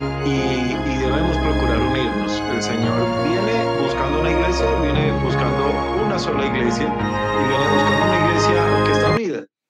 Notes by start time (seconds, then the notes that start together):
Already playing: C#2 C#3 G#3 C#4 G#4 A#4 F5 G#5 F6
0.00 G#3 F4 G#4
0.19 G#4 F#5 F#6
0.36 F3 G#3 G#4
0.70 C2 C3 D#4 C5 G#5 G#6
1.07 G#3 D#4 G#4
1.41 G#3 D#4 G#4
1.78 G#1 G#2 G#3 D#4 G#4
2.11 G#3 D#4 G#4
2.31 F#5 F#6
2.48 G#3 D#4 G#4
2.83 A#1 A#2 A#3 F4 C#5 F5 A#5 F6
3.18 C#4 F4 A#4
3.37 A#4
3.53 C#4 F4 A#4
3.89 C2 C3 F4 A#4 C#5 D#5 D#6
4.24 F4 A#4 C#5
4.59 F4 A#4 C#5
4.93 C#2 C#3 G#3 F4 G#4 C#5 G#5 C#6
5.29 G#3 F4 G#4
5.46 A#4
5.63 G#3 F4 G#4
5.98 A#1 A#2 G#3 F4 G#4
6.31 G#3 F4 G#4
6.48 A#4
6.65 G#3 F4 G#4
6.99 G#1 G#2 G#4 C5 D#5 A#5 A#6
7.34 G#3 D#4 G#4
7.50 C#5
7.67 G#3 D#4 G#4
8.01 G#3 D#4 G#4 D#5
8.36 G#3 D#4 G#4
8.53 C5 G#5 G#6
8.72 G#3 D#4 G#4
9.05 D#2 G#4 C6 C7